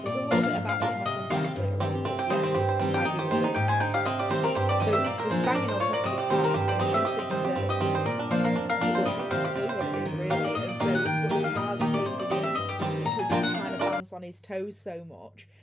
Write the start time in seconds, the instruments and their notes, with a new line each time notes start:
0.06 steel-string acoustic guitar A#2, mandolin D5
0.31 steel-string acoustic guitar F3 A#3 D4 F4, five-string banjo D4 F4 A#4, mandolin F5
0.43 steel-string acoustic guitar D4 F4, mandolin F5
0.56 steel-string acoustic guitar G#2
0.69 mandolin F5
0.80 steel-string acoustic guitar A#2, five-string banjo D4 F4 A#4
1.05 steel-string acoustic guitar C3, mandolin D#5
1.30 steel-string acoustic guitar D#3 G3 C4 G4, five-string banjo C4 G4, mandolin F5
1.44 steel-string acoustic guitar C4 G4, mandolin F5
1.56 steel-string acoustic guitar G2
1.80 steel-string acoustic guitar D#3 G3 C4 G4, five-string banjo C4 G4
1.93 steel-string acoustic guitar C4 G4
2.05 steel-string acoustic guitar C3, five-string banjo C4
2.19 five-string banjo G4, mandolin G5
2.30 steel-string acoustic guitar D#3 G3 C4 G4, five-string banjo C5, mandolin D#5
2.43 five-string banjo C4, mandolin C5
2.55 steel-string acoustic guitar G2, five-string banjo G4
2.69 five-string banjo C5
2.80 steel-string acoustic guitar D#3 G3 C4 G4, five-string banjo C4
2.94 steel-string acoustic guitar C4 G4, five-string banjo G4, mandolin G5
3.05 steel-string acoustic guitar D#3, five-string banjo D#4, mandolin D#5
3.19 five-string banjo G4, mandolin C5
3.31 steel-string acoustic guitar D#3 A#3 D#4 G4, five-string banjo C5
3.44 five-string banjo D#4, steel-string acoustic guitar D#4 G4
3.54 steel-string acoustic guitar G#2, five-string banjo G4, mandolin G5
3.68 five-string banjo C5, mandolin G#5
3.80 steel-string acoustic guitar D3, five-string banjo D#4, mandolin G5
3.94 five-string banjo G4, mandolin F5
4.05 steel-string acoustic guitar C3, five-string banjo C4, mandolin D#5
4.19 five-string banjo G4, mandolin D5
4.29 steel-string acoustic guitar D#3 G3 C4 G4, mandolin C5, five-string banjo C5
4.43 steel-string acoustic guitar C4 G4, five-string banjo C4, mandolin A#4
4.55 steel-string acoustic guitar G2, five-string banjo G4, mandolin C5
4.69 five-string banjo C4, mandolin D5
4.80 steel-string acoustic guitar D#3 G3 C4 G4, five-string banjo G4, mandolin D#5
4.93 five-string banjo G4, steel-string acoustic guitar G4, mandolin E5
4.97 steel-string acoustic guitar C4
5.04 steel-string acoustic guitar A#2, five-string banjo A#3, mandolin D5
5.18 five-string banjo A#4, mandolin C5
5.30 steel-string acoustic guitar F3 A#3 D4 F4, mandolin G#4, five-string banjo C5
5.44 steel-string acoustic guitar D4 F4, five-string banjo A#4, mandolin C5
5.54 steel-string acoustic guitar G#2, five-string banjo D4, mandolin D5
5.68 mandolin C5, five-string banjo C5
5.80 steel-string acoustic guitar A#2, five-string banjo F4, mandolin C#5
5.93 five-string banjo A#4, mandolin D5
6.04 steel-string acoustic guitar C3, five-string banjo C4, mandolin D#5
6.18 five-string banjo G4, mandolin D5
6.30 steel-string acoustic guitar D#3 G3 C4 G4, five-string banjo C5, mandolin C5
6.44 five-string banjo C4, mandolin A#4
6.54 steel-string acoustic guitar G2, five-string banjo G4, mandolin C5
6.68 five-string banjo C5, mandolin D5
6.79 steel-string acoustic guitar D#3 G3 C4 G4, five-string banjo C4, mandolin D#5
6.93 steel-string acoustic guitar C4 G4, five-string banjo G4, mandolin E5
7.05 steel-string acoustic guitar C3, five-string banjo G4, mandolin D#5
7.19 five-string banjo C4
7.29 steel-string acoustic guitar D#3 G3 C4 G4, five-string banjo C5
7.44 steel-string acoustic guitar C4 G4, five-string banjo G4
7.55 steel-string acoustic guitar G2, five-string banjo C4
7.69 five-string banjo G4, mandolin D#5
7.80 steel-string acoustic guitar D#3 G3 C4 G4, five-string banjo C4
7.95 five-string banjo C5
8.05 steel-string acoustic guitar A#2, five-string banjo A#4, mandolin D5
8.19 five-string banjo D4
8.31 steel-string acoustic guitar F3 A#3 D4 F4, five-string banjo C5, mandolin F5
8.44 five-string banjo A#4, mandolin F5
8.56 steel-string acoustic guitar F2, five-string banjo D4
8.69 five-string banjo A#4, mandolin F5
8.81 steel-string acoustic guitar F3 A#3 D4 F4, five-string banjo D4
8.95 five-string banjo C5
9.05 steel-string acoustic guitar C3, five-string banjo G3, mandolin D#5
9.19 five-string banjo G4
9.31 steel-string acoustic guitar D#3 G3 C4 G4, five-string banjo C5, mandolin F5
9.44 five-string banjo G4, steel-string acoustic guitar G4, mandolin F5
9.56 steel-string acoustic guitar C3, five-string banjo C4
9.69 five-string banjo C5
9.81 steel-string acoustic guitar D3, five-string banjo G4
9.94 five-string banjo G4
10.05 steel-string acoustic guitar D#3
10.30 steel-string acoustic guitar D#3 A#3 D#4 G4, five-string banjo D#4 G4, mandolin F5
10.44 steel-string acoustic guitar D#4 G4, mandolin D5
10.55 steel-string acoustic guitar A#2, mandolin D#5
10.69 mandolin D5
10.80 steel-string acoustic guitar D#3 A#3 D#4 G4, five-string banjo D#4 G4, mandolin F5
10.94 steel-string acoustic guitar D#4 G4, mandolin F#5
11.05 steel-string acoustic guitar D#3, mandolin G5
11.29 steel-string acoustic guitar D#3 A#3 D#4 G4, five-string banjo D#4 G4
11.43 steel-string acoustic guitar D#4 G4, mandolin F5
11.55 steel-string acoustic guitar A#2, mandolin D#5
11.79 steel-string acoustic guitar D#3 A#3 D#4 G4, five-string banjo D#4 G4
11.93 steel-string acoustic guitar D#4 G4, mandolin D5
12.05 steel-string acoustic guitar C3, mandolin C5
12.19 mandolin D5
12.30 steel-string acoustic guitar D#3 G3 C4 G4, five-string banjo C4 G4, mandolin D#5
12.43 steel-string acoustic guitar C4 G4, mandolin E5
12.55 steel-string acoustic guitar G2, mandolin D#5
12.69 mandolin G4
12.79 steel-string acoustic guitar D#3 G3 C4 G4, five-string banjo C4 G4
13.05 steel-string acoustic guitar A#2, mandolin A#5
13.19 mandolin G#5
13.29 steel-string acoustic guitar F3 A#3 D4 F4, five-string banjo D4 F4 A#4, mandolin G5
13.43 steel-string acoustic guitar D4 F4, mandolin F#5
13.54 steel-string acoustic guitar C3, mandolin F5
13.68 mandolin A#4
13.79 steel-string acoustic guitar D3, five-string banjo D4 F4 A#4, mandolin D5
13.93 mandolin F5